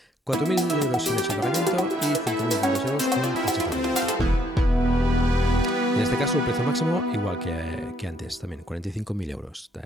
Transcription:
0.33 string section E3 B3 E4 G4, synth stab E3 B3 E4, ambient pad E4, supersaw synth E4, analog polysynth E5, kick, closed hi-hat, cabasa
0.46 analog synth bass E1, synth arpeggio sound E4, closed hi-hat, cabasa
0.57 analog synth bass E1, synth arpeggio sound E4, open hi-hat, cabasa, low woodblock
0.70 analog synth bass E1, supersaw synth E4, analog polysynth E5, closed hi-hat, cabasa
0.77 ambient pad B4 G5
0.81 synth arpeggio sound G4, kick, closed hi-hat, cabasa
0.94 analog synth bass E1, synth arpeggio sound B4, closed hi-hat, cabasa, low woodblock
1.06 analog synth bass E1, supersaw synth G4, analog polysynth G5, open hi-hat, cabasa
1.18 analog synth bass E1, synth arpeggio sound G4, closed hi-hat, cabasa
1.30 synth stab G3 D4 G4, string section G3 D4 A4 B4, synth arpeggio sound E5, kick, closed hi-hat, cabasa
1.42 analog synth bass G1, supersaw synth F4, analog polysynth F5, closed hi-hat, cabasa, low woodblock
1.54 analog synth bass G1, synth arpeggio sound A4, open hi-hat, cabasa
1.67 analog synth bass G1, synth arpeggio sound G4, closed hi-hat, cabasa
1.78 supersaw synth E4, analog polysynth E5, kick, closed hi-hat, cabasa, low woodblock
1.90 analog synth bass G1, synth arpeggio sound G4, closed hi-hat, cabasa
2.02 analog synth bass G1, synth arpeggio sound G5, open hi-hat, cabasa
2.15 analog synth bass G1, synth arpeggio sound B4, closed hi-hat, cabasa
2.27 synth stab A3 E4 A4, string section A3 C#4 E4, supersaw synth E4, analog polysynth E5, kick, closed hi-hat, cabasa, low woodblock
2.39 analog synth bass A1, synth arpeggio sound A4, closed hi-hat, cabasa
2.51 analog synth bass A1, synth arpeggio sound B4, open hi-hat, cabasa
2.63 analog synth bass A1, supersaw synth C#4, analog polysynth C#5, closed hi-hat, cabasa, low woodblock
2.71 ambient pad A5
2.75 synth arpeggio sound C#5, kick, closed hi-hat, cabasa
2.87 analog synth bass A1, synth arpeggio sound E5, closed hi-hat, cabasa
2.99 analog synth bass A1, supersaw synth C4, analog polysynth C5, open hi-hat, cabasa
3.12 analog synth bass A1, synth arpeggio sound C#5, closed hi-hat, cabasa, low woodblock
3.24 synth stab F3 C4 F4, string section F3 C4 G4 A4, synth arpeggio sound D5, kick, closed hi-hat, cabasa
3.36 analog synth bass F1, supersaw synth E4, analog polysynth E5, closed hi-hat, cabasa
3.48 analog synth bass F1, synth arpeggio sound G4, kick, open hi-hat, cabasa, low woodblock
3.60 analog synth bass F1, synth arpeggio sound F4, closed hi-hat, cabasa
3.72 supersaw synth C4, analog polysynth C5, kick, closed hi-hat, cabasa
3.84 analog synth bass F1, synth arpeggio sound F4, kick, closed hi-hat, cabasa
3.96 analog synth bass F1, synth arpeggio sound F5, kick, open hi-hat, cabasa, low woodblock
4.08 analog synth bass F1, synth arpeggio sound A4, kick, closed hi-hat, cabasa
4.20 analog synth bass E1, synth stab E3 B3 E4, string section E3 B3 E4 G4, supersaw synth B3, synth arpeggio sound E4, ambient pad G4, analog polysynth B4, kick
4.28 ambient pad E5
4.35 ambient pad B5
4.57 analog synth bass E1, synth stab E3 B3 E4, supersaw synth B3, synth arpeggio sound E4, analog polysynth B4, kick

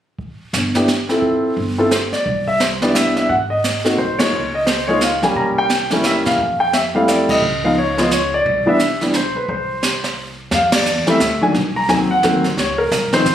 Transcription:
0.18 brush sweep, kick
0.53 upright bass G1, snare, hi-hat pedal
0.75 grand piano B3 D4 E4 G4, snare
0.88 snare, hi-hat pedal
1.09 grand piano C4 E4 F4 A4, snare
1.22 brush sweep, kick
1.56 upright bass G1
1.78 grand piano C4 E4 F4 A4
1.91 grand piano C5, snare, hi-hat pedal
2.13 grand piano D5, snare
2.26 upright bass C2, brush sweep, kick
2.48 grand piano E5
2.60 grand piano C5, snare, hi-hat pedal
2.82 grand piano B3 D4 E4 G4 D5, snare
2.95 grand piano E5, snare, hi-hat pedal
3.17 grand piano E5, snare
3.29 upright bass G#1, grand piano F#5, brush sweep, kick
3.50 grand piano D#5
3.64 snare, hi-hat pedal
3.85 grand piano A#3 C4 D#4 F#4, snare
3.98 upright bass C2, grand piano C5
4.19 grand piano G#3 A#3 D#4 F4 C#5, snare, ride
4.33 upright bass C#2, brush sweep
4.54 grand piano D#5
4.66 grand piano C5, snare, hi-hat pedal
4.88 grand piano G#3 A#3 D#4 F4 C#5
5.01 grand piano F5, snare, hi-hat pedal
5.22 grand piano G3 A#3 C#4 G4 G#5, snare
5.35 upright bass C2, grand piano A#5, brush sweep, kick
5.58 grand piano G5
5.70 snare, hi-hat pedal
5.91 grand piano G3 A#3 C#4 E4, snare
6.04 grand piano E5, snare, hi-hat pedal
6.25 upright bass C3, grand piano F5, snare
6.38 upright bass F2, brush sweep, kick
6.60 grand piano G5
6.73 grand piano E5, snare, hi-hat pedal
6.95 grand piano G3 A3 C4 E4 F5
7.08 grand piano D5, snare, hi-hat pedal
7.29 upright bass C2, grand piano D#5, kick, ride
7.42 upright bass C#2, brush sweep
7.64 grand piano F3 G#3 B3 D#4 F5
7.78 grand piano C#5
7.98 grand piano F3 G#3 B3 F4 D#5, snare
8.11 grand piano C#5, snare, hi-hat pedal
8.34 grand piano D5
8.45 upright bass C2, brush sweep, kick
8.66 grand piano E3 G3 B3 D4 E5
8.79 snare, hi-hat pedal
9.01 grand piano E3 G3 B3 D4, snare
9.14 grand piano C5, snare, hi-hat pedal
9.35 grand piano B4, muted upright bass stroke
9.48 upright bass C2, grand piano C5, brush sweep, kick
9.83 snare, hi-hat pedal
10.04 snare
10.51 upright bass F2, grand piano F5, brush sweep, kick, snare
10.72 grand piano D5, snare, ride
10.85 upright bass E2, hi-hat pedal
11.07 grand piano E3 G3 A3 C4 E5, muted upright bass stroke, snare
11.20 upright bass D2, kick, snare, hi-hat pedal
11.41 grand piano D#3 F#3 A#3 D4 G#5
11.54 upright bass C2, brush sweep, kick, snare
11.76 grand piano A#5
11.89 upright bass D#2, grand piano D#3 F#3 A#3 C4 G#5, kick, snare
12.11 grand piano F#5
12.23 upright bass D2, grand piano D#3 F#3 A#3 C4, kick, snare, hi-hat pedal
12.44 snare
12.57 upright bass C#2, grand piano C#5, brush sweep, kick, snare
12.78 grand piano A#4
12.91 upright bass C2, kick, snare, hi-hat pedal
13.12 grand piano D#3 F3 G#3 C4 C5, snare
13.25 upright bass D#2, kick, snare, hi-hat pedal

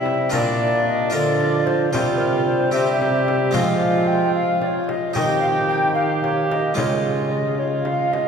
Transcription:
Already playing: harpsichord C3 C4 E4 G4, trombone C3, bassoon G3, viola E4, recorder E5
0.06 frame drum
0.30 trombone A#2, harpsichord A#2 D4 F4 A#4, bassoon A#3, viola D4, recorder D5, frame drum
0.87 recorder D#5
1.10 trombone D3, harpsichord D3 D4 F4 A#4, bassoon F3, viola F4, recorder D5
1.41 frame drum
1.66 recorder C5, frame drum
1.92 trombone C3, harpsichord C3 F4 G4, bassoon G3, viola F4, recorder C5, frame drum
2.17 recorder A#4
2.45 recorder C5
2.71 harpsichord C3 C4 G4, trombone C3, bassoon G3, viola G4, recorder E5
3.02 frame drum
3.28 frame drum
3.51 harpsichord F3 G#3 C4 F4, trombone F3, viola F4, recorder F5, frame drum
3.56 bassoon G#3
4.07 recorder G5
4.34 recorder F5
4.61 recorder D5, frame drum
4.66 recorder C#5
4.88 recorder D#5, frame drum
5.14 trombone D#3, harpsichord D#3 D#4 G4, bassoon C4, viola G4, recorder D#5, frame drum
5.40 recorder F5
5.68 recorder G5
5.94 bassoon A#3, viola G4, recorder F5
6.23 recorder C#5, frame drum
6.50 recorder D#5, frame drum
6.74 trombone C#3, harpsichord C#3 G#3 F4, bassoon G#3, viola F4, recorder C#5, frame drum
7.31 recorder D#5
7.58 bassoon G#3, viola F4, recorder C#5
7.85 recorder F5, frame drum
8.12 recorder D#5, frame drum

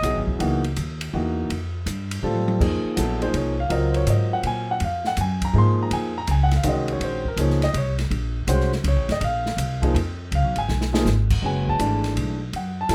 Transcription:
Already playing: trumpet D#5
0.02 upright bass B1, grand piano F#3 B3 E4 G#4, hi-hat pedal, ride
0.15 upright bass G#1
0.27 upright bass E1, kick
0.39 upright bass C#2, grand piano E3 A#3 D#4 F#4, ride
0.64 ride
0.76 upright bass D#2, hi-hat pedal, ride
1.01 ride
1.13 upright bass E2, grand piano E3 A#3 D#4 F#4
1.49 upright bass F2, ride
1.86 upright bass G2, hi-hat pedal, ride
2.11 ride
2.23 upright bass A2, grand piano G3 C4 F4 A4
2.36 high tom
2.48 high tom
2.59 upright bass F2, grand piano F3 A#3 D#4 G#4, kick, crash
2.84 muted upright bass stroke
2.96 upright bass A#1, grand piano F#3 B3 E4 A4, hi-hat pedal, ride
3.21 grand piano F3 A#3 D#4 G#4 C5, ride
3.34 upright bass C2, grand piano C#5, ride
3.60 grand piano F5
3.69 upright bass C#2, grand piano F#3 C4 F4 A#4 D#5, ride
3.92 grand piano C5, ride
3.97 grand piano C#5
4.07 upright bass G#2, grand piano D#5, hi-hat pedal, ride
4.33 grand piano F#5
4.43 upright bass A#2, grand piano G#5, ride
4.71 grand piano F#5
4.80 upright bass F2, ride
4.84 grand piano F5
5.05 grand piano F#5, snare
5.17 upright bass F#2, hi-hat pedal, ride
5.21 grand piano G#5
5.42 grand piano A#5, kick, ride
5.53 upright bass G#2, grand piano F3 A#3 D#4 G#4
5.58 grand piano C6
5.83 grand piano A#5
5.91 upright bass F2, grand piano G#5, ride
6.18 grand piano A#5
6.27 upright bass C#2, grand piano G#5, hi-hat pedal, ride
6.43 grand piano F#5
6.51 snare, ride
6.56 grand piano F5
6.63 upright bass C2, grand piano D#3 G#3 C#4 F#4, hi-hat pedal, ride
6.69 grand piano D#5
6.88 ride
6.92 grand piano C#5
7.00 upright bass A#1, grand piano C5, ride
7.25 grand piano A#4, kick
7.37 upright bass C#2, grand piano F3 A#3 D#4 G#4 C#5, hi-hat pedal, ride
7.50 snare
7.62 grand piano D#5, snare, ride
7.74 upright bass C2, grand piano C#5, ride
7.99 snare, ride
8.11 upright bass A#1, ride
8.47 upright bass C2, grand piano G#3 C#4 F#4 C5, hi-hat pedal, ride
8.60 snare
8.72 snare
8.84 upright bass C#2, ride
8.88 grand piano C#5
8.96 upright bass A#1
9.09 upright bass G#1, grand piano D#5, snare, ride
9.21 upright bass A#1, grand piano F5, ride
9.46 snare
9.57 upright bass C2, hi-hat pedal, ride
9.82 grand piano F3 A#3 D#4 G#4, kick, ride
9.95 upright bass F2, ride
10.32 upright bass C#2, grand piano F5, ride
10.44 upright bass B1
10.56 upright bass G#1, grand piano G#5, ride
10.69 upright bass B1, snare
10.81 snare
10.93 grand piano F3 A#3 D#4 G#4, snare
11.05 upright bass G#1, snare, hi-hat pedal
11.30 kick, crash
11.42 upright bass F#1, grand piano G#3 C#4 F#4 B4 G#5
11.67 grand piano A5, kick
11.79 upright bass G#1, grand piano E3 G#3 A3 D4, hi-hat pedal, ride
12.04 snare, ride
12.16 upright bass B1, ride
12.53 upright bass F#2, grand piano F#5, ride
12.81 grand piano A5
12.89 upright bass G#2, grand piano F#3 B3 E4 A4, snare, hi-hat pedal, ride

